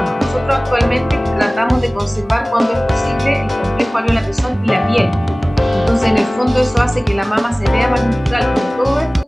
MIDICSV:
0, 0, Header, 1, 4, 480
1, 0, Start_track
1, 0, Tempo, 595829
1, 651, Time_signature, 4, 2, 24, 8
1, 7436, End_track
2, 0, Start_track
2, 0, Title_t, "Grand piano"
2, 0, Program_c, 0, 0
2, 0, Control_c, 0, 64, 127
2, 0, Note_on_c, 0, 57, 79
2, 0, Note_on_c, 0, 62, 70
2, 0, Note_on_c, 0, 65, 73
2, 0, Note_on_c, 0, 67, 78
2, 0, Note_on_c, 0, 70, 62
2, 0, Note_on_c, 0, 71, 90
2, 175, Note_off_c, 0, 71, 0
2, 176, Note_on_c, 0, 74, 69
2, 179, Note_on_c, 0, 69, 56
2, 288, Note_off_c, 0, 74, 0
2, 289, Note_off_c, 0, 69, 0
2, 294, Note_on_c, 0, 76, 66
2, 300, Note_on_c, 0, 71, 60
2, 404, Note_off_c, 0, 71, 0
2, 405, Note_off_c, 0, 57, 0
2, 407, Note_off_c, 0, 76, 0
2, 408, Note_off_c, 0, 62, 0
2, 408, Note_off_c, 0, 65, 0
2, 410, Note_off_c, 0, 67, 0
2, 411, Note_on_c, 0, 77, 64
2, 416, Note_on_c, 0, 71, 57
2, 525, Note_off_c, 0, 77, 0
2, 528, Note_off_c, 0, 71, 0
2, 533, Note_on_c, 0, 79, 57
2, 540, Note_on_c, 0, 74, 48
2, 651, Note_on_c, 0, 57, 73
2, 654, Note_on_c, 0, 64, 70
2, 657, Note_on_c, 0, 65, 72
2, 659, Note_on_c, 0, 67, 67
2, 659, Note_on_c, 0, 72, 81
2, 663, Control_c, 0, 64, 0
2, 669, Note_off_c, 0, 70, 0
2, 760, Note_off_c, 0, 79, 0
2, 764, Note_off_c, 0, 74, 0
2, 784, Control_c, 0, 64, 127
2, 810, Note_off_c, 0, 57, 0
2, 811, Note_off_c, 0, 64, 0
2, 813, Note_off_c, 0, 65, 0
2, 814, Note_off_c, 0, 67, 0
2, 814, Note_off_c, 0, 72, 0
2, 889, Note_on_c, 0, 55, 58
2, 891, Note_on_c, 0, 64, 67
2, 891, Note_on_c, 0, 65, 68
2, 896, Note_on_c, 0, 67, 67
2, 900, Note_on_c, 0, 72, 78
2, 940, Note_on_c, 0, 57, 69
2, 943, Note_off_c, 0, 55, 0
2, 1527, Note_off_c, 0, 64, 0
2, 1527, Note_off_c, 0, 65, 0
2, 1530, Note_off_c, 0, 67, 0
2, 1531, Note_off_c, 0, 72, 0
2, 1552, Note_off_c, 0, 57, 0
2, 1852, Note_on_c, 0, 81, 66
2, 1858, Note_on_c, 0, 76, 51
2, 1966, Note_off_c, 0, 81, 0
2, 1969, Note_off_c, 0, 76, 0
2, 1973, Note_on_c, 0, 77, 65
2, 1978, Note_on_c, 0, 72, 53
2, 2087, Note_off_c, 0, 77, 0
2, 2089, Note_off_c, 0, 72, 0
2, 2095, Note_on_c, 0, 76, 70
2, 2099, Note_on_c, 0, 71, 63
2, 2207, Note_off_c, 0, 76, 0
2, 2210, Note_off_c, 0, 71, 0
2, 2219, Note_on_c, 0, 72, 64
2, 2222, Note_on_c, 0, 67, 50
2, 2323, Note_off_c, 0, 67, 0
2, 2328, Note_on_c, 0, 57, 86
2, 2329, Note_on_c, 0, 62, 79
2, 2333, Note_on_c, 0, 65, 77
2, 2335, Note_on_c, 0, 67, 78
2, 2338, Note_on_c, 0, 71, 94
2, 2340, Control_c, 0, 64, 0
2, 2444, Note_off_c, 0, 72, 0
2, 2470, Control_c, 0, 64, 127
2, 2714, Note_off_c, 0, 57, 0
2, 2715, Note_off_c, 0, 62, 0
2, 2716, Note_off_c, 0, 65, 0
2, 2718, Note_off_c, 0, 67, 0
2, 2719, Note_off_c, 0, 71, 0
2, 2811, Note_on_c, 0, 57, 70
2, 2812, Note_on_c, 0, 62, 66
2, 2815, Note_on_c, 0, 65, 66
2, 2816, Note_on_c, 0, 67, 65
2, 2820, Note_on_c, 0, 71, 85
2, 3447, Note_off_c, 0, 57, 0
2, 3448, Note_off_c, 0, 62, 0
2, 3450, Note_off_c, 0, 65, 0
2, 3450, Note_off_c, 0, 67, 0
2, 3452, Note_off_c, 0, 71, 0
2, 3769, Note_on_c, 0, 57, 84
2, 3769, Note_on_c, 0, 62, 75
2, 3773, Note_on_c, 0, 65, 74
2, 3775, Note_on_c, 0, 67, 77
2, 3777, Note_on_c, 0, 74, 92
2, 4248, Note_off_c, 0, 57, 0
2, 4248, Note_off_c, 0, 62, 0
2, 4250, Note_off_c, 0, 65, 0
2, 4251, Note_off_c, 0, 67, 0
2, 4252, Note_off_c, 0, 74, 0
2, 4485, Note_on_c, 0, 57, 83
2, 4485, Note_on_c, 0, 62, 70
2, 4489, Note_on_c, 0, 65, 74
2, 4491, Note_on_c, 0, 67, 71
2, 4494, Note_on_c, 0, 72, 84
2, 4502, Control_c, 0, 64, 0
2, 4668, Control_c, 0, 64, 127
2, 4727, Note_off_c, 0, 57, 0
2, 4727, Note_off_c, 0, 62, 0
2, 4729, Note_off_c, 0, 65, 0
2, 4730, Note_off_c, 0, 67, 0
2, 4732, Note_off_c, 0, 72, 0
2, 4845, Note_on_c, 0, 57, 84
2, 4848, Note_on_c, 0, 62, 75
2, 4850, Note_on_c, 0, 65, 76
2, 4853, Note_on_c, 0, 67, 78
2, 4856, Note_on_c, 0, 69, 91
2, 5485, Note_off_c, 0, 57, 0
2, 5486, Note_off_c, 0, 62, 0
2, 5487, Note_off_c, 0, 65, 0
2, 5489, Note_off_c, 0, 67, 0
2, 5490, Note_off_c, 0, 69, 0
2, 6164, Note_on_c, 0, 60, 92
2, 6167, Note_on_c, 0, 62, 85
2, 6168, Note_on_c, 0, 64, 79
2, 6172, Note_on_c, 0, 67, 82
2, 6176, Note_on_c, 0, 70, 78
2, 6183, Control_c, 0, 64, 0
2, 6227, Note_off_c, 0, 70, 0
2, 6228, Note_on_c, 0, 71, 94
2, 6335, Control_c, 0, 64, 127
2, 6648, Note_off_c, 0, 60, 0
2, 6650, Note_off_c, 0, 62, 0
2, 6650, Note_off_c, 0, 64, 0
2, 6652, Note_off_c, 0, 67, 0
2, 6680, Note_off_c, 0, 71, 0
2, 6766, Note_on_c, 0, 60, 86
2, 6769, Note_on_c, 0, 62, 70
2, 6770, Note_on_c, 0, 64, 74
2, 6775, Note_on_c, 0, 67, 75
2, 6775, Note_on_c, 0, 71, 89
2, 7405, Note_off_c, 0, 60, 0
2, 7407, Note_off_c, 0, 62, 0
2, 7407, Note_off_c, 0, 64, 0
2, 7409, Note_off_c, 0, 67, 0
2, 7410, Note_off_c, 0, 71, 0
2, 7436, End_track
3, 0, Start_track
3, 0, Title_t, "Fingered electric bass"
3, 0, Program_c, 1, 33
3, 170, Note_on_c, 1, 29, 88
3, 408, Note_off_c, 1, 29, 0
3, 408, Note_on_c, 1, 31, 78
3, 578, Note_off_c, 1, 31, 0
3, 651, Note_on_c, 1, 29, 106
3, 905, Note_off_c, 1, 29, 0
3, 1007, Note_on_c, 1, 28, 90
3, 1093, Note_off_c, 1, 28, 0
3, 1369, Note_on_c, 1, 29, 91
3, 1539, Note_off_c, 1, 29, 0
3, 1605, Note_on_c, 1, 31, 89
3, 1777, Note_off_c, 1, 31, 0
3, 2206, Note_on_c, 1, 29, 93
3, 2293, Note_off_c, 1, 29, 0
3, 2331, Note_on_c, 1, 31, 92
3, 2416, Note_off_c, 1, 31, 0
3, 2445, Note_on_c, 1, 29, 88
3, 2532, Note_off_c, 1, 29, 0
3, 2565, Note_on_c, 1, 31, 103
3, 2821, Note_off_c, 1, 31, 0
3, 2925, Note_on_c, 1, 31, 84
3, 3012, Note_off_c, 1, 31, 0
3, 3289, Note_on_c, 1, 31, 85
3, 3459, Note_off_c, 1, 31, 0
3, 3649, Note_on_c, 1, 43, 92
3, 3734, Note_off_c, 1, 43, 0
3, 3889, Note_on_c, 1, 43, 88
3, 3974, Note_off_c, 1, 43, 0
3, 4006, Note_on_c, 1, 43, 90
3, 4093, Note_off_c, 1, 43, 0
3, 4133, Note_on_c, 1, 40, 78
3, 4217, Note_off_c, 1, 40, 0
3, 4371, Note_on_c, 1, 29, 97
3, 4456, Note_off_c, 1, 29, 0
3, 4490, Note_on_c, 1, 31, 110
3, 4745, Note_off_c, 1, 31, 0
3, 4849, Note_on_c, 1, 29, 84
3, 4935, Note_off_c, 1, 29, 0
3, 5211, Note_on_c, 1, 31, 89
3, 5380, Note_off_c, 1, 31, 0
3, 5452, Note_on_c, 1, 33, 97
3, 5621, Note_off_c, 1, 33, 0
3, 6053, Note_on_c, 1, 31, 78
3, 6137, Note_off_c, 1, 31, 0
3, 6174, Note_on_c, 1, 36, 102
3, 6296, Note_off_c, 1, 36, 0
3, 6296, Note_on_c, 1, 35, 89
3, 6379, Note_off_c, 1, 35, 0
3, 6414, Note_on_c, 1, 36, 101
3, 6667, Note_off_c, 1, 36, 0
3, 6774, Note_on_c, 1, 35, 89
3, 6858, Note_off_c, 1, 35, 0
3, 7133, Note_on_c, 1, 35, 93
3, 7373, Note_off_c, 1, 35, 0
3, 7373, Note_on_c, 1, 33, 90
3, 7436, Note_off_c, 1, 33, 0
3, 7436, End_track
4, 0, Start_track
4, 0, Title_t, "Drums"
4, 48, Note_on_c, 9, 42, 43
4, 129, Note_off_c, 9, 42, 0
4, 172, Note_on_c, 9, 38, 109
4, 252, Note_off_c, 9, 38, 0
4, 411, Note_on_c, 9, 42, 57
4, 491, Note_off_c, 9, 42, 0
4, 525, Note_on_c, 9, 42, 47
4, 606, Note_off_c, 9, 42, 0
4, 649, Note_on_c, 9, 42, 83
4, 651, Note_on_c, 9, 36, 111
4, 730, Note_off_c, 9, 42, 0
4, 731, Note_off_c, 9, 36, 0
4, 773, Note_on_c, 9, 42, 34
4, 853, Note_off_c, 9, 42, 0
4, 892, Note_on_c, 9, 36, 92
4, 895, Note_on_c, 9, 42, 71
4, 972, Note_off_c, 9, 36, 0
4, 975, Note_off_c, 9, 42, 0
4, 1010, Note_on_c, 9, 42, 49
4, 1091, Note_off_c, 9, 42, 0
4, 1136, Note_on_c, 9, 38, 111
4, 1217, Note_off_c, 9, 38, 0
4, 1246, Note_on_c, 9, 42, 32
4, 1326, Note_off_c, 9, 42, 0
4, 1370, Note_on_c, 9, 36, 88
4, 1370, Note_on_c, 9, 46, 70
4, 1450, Note_off_c, 9, 36, 0
4, 1451, Note_off_c, 9, 46, 0
4, 1490, Note_on_c, 9, 42, 50
4, 1570, Note_off_c, 9, 42, 0
4, 1609, Note_on_c, 9, 42, 89
4, 1690, Note_off_c, 9, 42, 0
4, 1730, Note_on_c, 9, 42, 33
4, 1811, Note_off_c, 9, 42, 0
4, 1853, Note_on_c, 9, 36, 79
4, 1854, Note_on_c, 9, 42, 64
4, 1933, Note_off_c, 9, 36, 0
4, 1935, Note_off_c, 9, 42, 0
4, 1974, Note_on_c, 9, 42, 41
4, 2054, Note_off_c, 9, 42, 0
4, 2095, Note_on_c, 9, 38, 113
4, 2175, Note_off_c, 9, 38, 0
4, 2217, Note_on_c, 9, 42, 35
4, 2298, Note_off_c, 9, 42, 0
4, 2331, Note_on_c, 9, 36, 104
4, 2333, Note_on_c, 9, 42, 65
4, 2337, Note_on_c, 9, 38, 36
4, 2411, Note_off_c, 9, 36, 0
4, 2413, Note_off_c, 9, 42, 0
4, 2417, Note_off_c, 9, 38, 0
4, 2450, Note_on_c, 9, 42, 48
4, 2530, Note_off_c, 9, 42, 0
4, 2574, Note_on_c, 9, 42, 89
4, 2654, Note_off_c, 9, 42, 0
4, 2696, Note_on_c, 9, 42, 34
4, 2777, Note_off_c, 9, 42, 0
4, 2814, Note_on_c, 9, 42, 79
4, 2895, Note_off_c, 9, 42, 0
4, 2934, Note_on_c, 9, 42, 52
4, 3014, Note_off_c, 9, 42, 0
4, 3058, Note_on_c, 9, 38, 104
4, 3138, Note_off_c, 9, 38, 0
4, 3290, Note_on_c, 9, 36, 92
4, 3290, Note_on_c, 9, 46, 66
4, 3371, Note_off_c, 9, 36, 0
4, 3371, Note_off_c, 9, 46, 0
4, 3411, Note_on_c, 9, 42, 51
4, 3491, Note_off_c, 9, 42, 0
4, 3531, Note_on_c, 9, 36, 100
4, 3535, Note_on_c, 9, 38, 60
4, 3611, Note_off_c, 9, 36, 0
4, 3615, Note_off_c, 9, 38, 0
4, 3771, Note_on_c, 9, 48, 66
4, 3851, Note_off_c, 9, 48, 0
4, 4011, Note_on_c, 9, 47, 79
4, 4092, Note_off_c, 9, 47, 0
4, 4133, Note_on_c, 9, 45, 78
4, 4214, Note_off_c, 9, 45, 0
4, 4251, Note_on_c, 9, 43, 93
4, 4331, Note_off_c, 9, 43, 0
4, 4371, Note_on_c, 9, 43, 89
4, 4451, Note_off_c, 9, 43, 0
4, 4491, Note_on_c, 9, 36, 107
4, 4491, Note_on_c, 9, 49, 83
4, 4572, Note_off_c, 9, 36, 0
4, 4572, Note_off_c, 9, 49, 0
4, 4611, Note_on_c, 9, 42, 33
4, 4692, Note_off_c, 9, 42, 0
4, 4732, Note_on_c, 9, 36, 93
4, 4733, Note_on_c, 9, 42, 84
4, 4812, Note_off_c, 9, 36, 0
4, 4814, Note_off_c, 9, 42, 0
4, 4852, Note_on_c, 9, 42, 53
4, 4933, Note_off_c, 9, 42, 0
4, 4971, Note_on_c, 9, 42, 90
4, 4977, Note_on_c, 9, 38, 110
4, 5051, Note_off_c, 9, 42, 0
4, 5058, Note_off_c, 9, 38, 0
4, 5212, Note_on_c, 9, 46, 71
4, 5292, Note_off_c, 9, 46, 0
4, 5334, Note_on_c, 9, 42, 51
4, 5415, Note_off_c, 9, 42, 0
4, 5454, Note_on_c, 9, 36, 106
4, 5456, Note_on_c, 9, 42, 86
4, 5534, Note_off_c, 9, 36, 0
4, 5536, Note_off_c, 9, 42, 0
4, 5574, Note_on_c, 9, 42, 36
4, 5655, Note_off_c, 9, 42, 0
4, 5696, Note_on_c, 9, 36, 83
4, 5698, Note_on_c, 9, 42, 72
4, 5776, Note_off_c, 9, 36, 0
4, 5778, Note_off_c, 9, 42, 0
4, 5819, Note_on_c, 9, 42, 45
4, 5823, Note_on_c, 9, 38, 34
4, 5899, Note_off_c, 9, 42, 0
4, 5903, Note_off_c, 9, 38, 0
4, 5940, Note_on_c, 9, 42, 93
4, 5941, Note_on_c, 9, 38, 109
4, 6021, Note_off_c, 9, 42, 0
4, 6022, Note_off_c, 9, 38, 0
4, 6174, Note_on_c, 9, 36, 103
4, 6177, Note_on_c, 9, 42, 66
4, 6255, Note_off_c, 9, 36, 0
4, 6258, Note_off_c, 9, 42, 0
4, 6290, Note_on_c, 9, 42, 49
4, 6371, Note_off_c, 9, 42, 0
4, 6415, Note_on_c, 9, 42, 85
4, 6495, Note_off_c, 9, 42, 0
4, 6538, Note_on_c, 9, 42, 38
4, 6619, Note_off_c, 9, 42, 0
4, 6654, Note_on_c, 9, 36, 91
4, 6658, Note_on_c, 9, 42, 80
4, 6735, Note_off_c, 9, 36, 0
4, 6739, Note_off_c, 9, 42, 0
4, 6776, Note_on_c, 9, 42, 54
4, 6857, Note_off_c, 9, 42, 0
4, 6895, Note_on_c, 9, 42, 89
4, 6902, Note_on_c, 9, 38, 115
4, 6976, Note_off_c, 9, 42, 0
4, 6982, Note_off_c, 9, 38, 0
4, 7010, Note_on_c, 9, 42, 36
4, 7090, Note_off_c, 9, 42, 0
4, 7129, Note_on_c, 9, 46, 73
4, 7210, Note_off_c, 9, 46, 0
4, 7251, Note_on_c, 9, 42, 48
4, 7331, Note_off_c, 9, 42, 0
4, 7371, Note_on_c, 9, 42, 89
4, 7373, Note_on_c, 9, 36, 111
4, 7436, Note_off_c, 9, 36, 0
4, 7436, Note_off_c, 9, 42, 0
4, 7436, End_track
0, 0, End_of_file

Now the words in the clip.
no. Nosotros actualmente tratamos de conservar cuando es posible el complejo areola-pezón y la piel entonces, en el fondo eso hace que la mama se vea más natural, pero todo esto